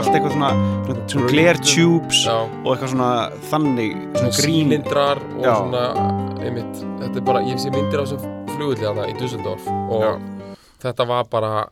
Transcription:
0.00 0.48 G2 medium
0.00 0.51 G3 medium
0.00 0.28 C4 medium
0.06 0.51 D#4 medium
0.06 0.29 G4 medium
0.29 0.51 C4 medium
0.29 0.52 A#4 loud
0.48 1.35 G2 medium
0.48 1.13 C5 loud
0.72 1.16 A#3 medium
0.95 1.39 D4 medium
1.17 1.39 A#3 medium
1.17 1.37 A#4 medium
1.37 2.25 C3 medium
1.37 2.24 A4 loud
1.59 2.02 A3 medium
1.79 2.26 D#4 medium
2.03 2.27 A3 medium
2.25 3.16 D3 medium
2.25 3.14 G4 medium
2.52 2.95 A#3 soft
2.74 3.20 D4 soft
2.96 3.19 A#3 soft
3.20 4.14 D3 medium
3.43 4.17 F#4 soft
3.65 4.16 D4 soft
3.65 4.14 A4 medium
3.93 4.17 F#3 soft
4.15 5.92 G2 medium
4.15 4.82 D5 medium
4.40 4.85 A#3 soft
4.63 5.49 D4 soft
4.86 5.29 A#3 soft
4.86 5.06 C5 medium
5.07 5.97 D3 soft
5.07 5.50 A#4 medium
5.31 5.73 A#3 soft
5.50 5.96 D4 soft
5.50 5.94 A4 medium
5.75 5.97 A#3 soft
5.95 7.71 G2 medium
5.95 7.22 G4 medium
6.19 6.58 C4 soft
6.39 7.25 D#4 soft
6.60 7.03 C4 medium
6.82 7.74 G3 soft
7.04 7.49 C4 soft
7.26 7.74 D#4 soft
7.26 7.72 G4 medium
7.50 7.74 C4 medium
7.73 8.66 G2 medium
7.73 8.42 C5 loud
7.99 8.46 A#3 soft
8.23 8.70 D4 soft
8.47 8.70 A#3 soft
8.47 8.71 A#4 medium
8.71 9.43 D3 medium
8.71 8.78 A4 medium
8.78 8.86 A#4 medium
8.87 8.95 A4 medium
8.93 9.66 F#4 soft
8.93 9.03 A#4 medium
9.04 9.12 A4 medium
9.15 9.22 A#4 medium
9.20 9.67 C4 soft
9.20 9.30 A4 medium
9.32 9.38 A#4 medium
9.39 9.65 A4 medium
9.44 9.67 F#3 soft
9.66 10.55 G2 soft
9.66 10.55 G4 medium
9.92 10.38 G3 soft
10.15 10.55 A#3 soft
10.39 10.55 G3 soft

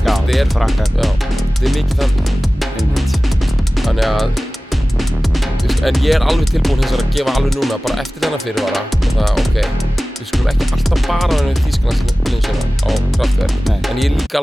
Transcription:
0.00 0.14 D#1 loud
0.08 snare medium
0.15 0.49 C#2 loud
0.15 closed hi-hat medium
0.33 kick loud
0.33 snare medium
0.33 closed hi-hat medium
0.50 1.55 D#1 loud
0.50 kick loud
0.50 closed hi-hat medium
0.68 snare medium
0.68 closed hi-hat soft
0.78 kick medium
0.86 closed hi-hat medium
1.03 kick loud
1.03 snare medium
1.03 closed hi-hat medium
1.21 snare loud
1.21 closed hi-hat medium
1.31 snare medium
1.39 closed hi-hat medium
1.56 2.60 F#1 loud
1.56 closed hi-hat medium
1.66 snare medium
1.74 closed hi-hat medium
1.91 kick loud
1.91 closed hi-hat medium
2.01 snare medium
2.09 closed hi-hat soft
2.18 kick medium
2.26 snare medium
2.26 closed hi-hat medium
2.44 kick loud
2.44 closed hi-hat medium
2.62 snare loud
2.62 snare soft
2.62 closed hi-hat medium
2.79 3.13 C#2 loud
2.79 kick medium
2.79 closed hi-hat medium
2.96 snare medium
2.96 closed hi-hat medium
3.14 kick loud
3.14 closed hi-hat medium
3.24 snare soft
3.31 4.35 D#1 loud
3.31 kick loud
3.31 closed hi-hat medium
3.41 snare medium
3.49 closed hi-hat soft
3.59 kick medium
3.67 closed hi-hat medium
3.77 snare medium
3.84 kick loud
3.84 closed hi-hat medium
4.02 snare loud
4.02 snare medium
4.02 closed hi-hat medium
4.19 closed hi-hat medium
4.37 snare soft
4.37 closed hi-hat medium
4.54 closed hi-hat medium
4.72 5.76 D#1 loud
4.72 kick loud
4.72 snare medium
4.72 closed hi-hat medium
4.90 closed hi-hat soft
4.99 snare medium
5.07 closed hi-hat medium
5.24 kick loud
5.24 closed hi-hat medium
5.35 snare medium
5.42 snare loud
5.42 closed hi-hat medium
5.59 kick medium
5.59 closed hi-hat medium
5.69 snare medium
5.77 6.11 C#2 loud
5.77 closed hi-hat medium
5.95 kick loud
5.95 snare medium
5.95 closed hi-hat medium
6.12 7.16 D#1 loud
6.12 kick loud
6.12 closed hi-hat medium
6.30 snare medium
6.30 closed hi-hat soft
6.39 kick medium
6.47 closed hi-hat medium
6.65 kick loud
6.65 snare medium
6.65 closed hi-hat medium
6.82 snare loud
6.82 closed hi-hat medium
6.92 snare medium
7.00 closed hi-hat medium
7.17 closed hi-hat medium
7.27 snare medium
7.35 7.52 D#1 medium
7.35 closed hi-hat medium
7.52 closed hi-hat medium
7.62 snare medium
7.70 closed hi-hat soft
7.87 snare medium
7.87 closed hi-hat medium
8.05 closed hi-hat medium
8.23 snare loud
8.23 snare medium
8.23 closed hi-hat medium
8.40 closed hi-hat medium
8.57 snare medium
8.57 closed hi-hat medium
8.67 snare soft
8.75 snare medium
8.75 closed hi-hat medium
8.92 9.97 D#1 loud
8.92 kick loud
8.92 closed hi-hat medium
9.02 snare medium
9.10 closed hi-hat soft
9.20 kick medium
9.27 closed hi-hat medium
9.37 snare medium
9.45 kick loud
9.45 closed hi-hat medium
9.63 snare loud
9.63 snare medium
9.63 closed hi-hat medium
9.80 closed hi-hat medium
9.98 snare medium
9.98 closed hi-hat medium
10.16 closed hi-hat medium
10.33 11.37 D#1 loud
10.33 kick loud
10.33 snare medium
10.33 closed hi-hat medium
10.51 closed hi-hat soft
10.61 snare medium
10.68 closed hi-hat medium
10.86 kick loud
10.86 closed hi-hat medium
10.96 snare medium
11.03 snare loud
11.03 closed hi-hat medium
11.21 kick medium
11.21 closed hi-hat medium
11.31 snare medium
11.38 11.72 C#2 loud
11.38 closed hi-hat medium
11.56 kick loud
11.56 snare medium
11.56 closed hi-hat medium
11.73 12.77 D#1 loud
11.73 kick loud
11.73 closed hi-hat medium
11.91 snare medium
11.91 closed hi-hat soft
12.00 kick medium
12.09 closed hi-hat medium
12.26 kick loud
12.26 snare medium
12.26 closed hi-hat medium
12.44 snare loud
12.44 closed hi-hat medium
12.53 snare medium
12.61 closed hi-hat medium
12.78 13.82 F#1 loud
12.78 closed hi-hat medium
12.89 snare medium
12.96 closed hi-hat medium
13.14 kick loud
13.14 closed hi-hat medium
13.24 snare medium
13.31 closed hi-hat soft
13.41 kick medium
13.49 snare medium
13.49 closed hi-hat medium
13.66 kick loud
13.66 closed hi-hat medium
13.84 snare loud
13.84 snare soft
13.84 closed hi-hat medium
14.01 14.27 C#2 loud
14.01 kick medium
14.01 closed hi-hat medium
14.19 snare medium
14.19 closed hi-hat medium

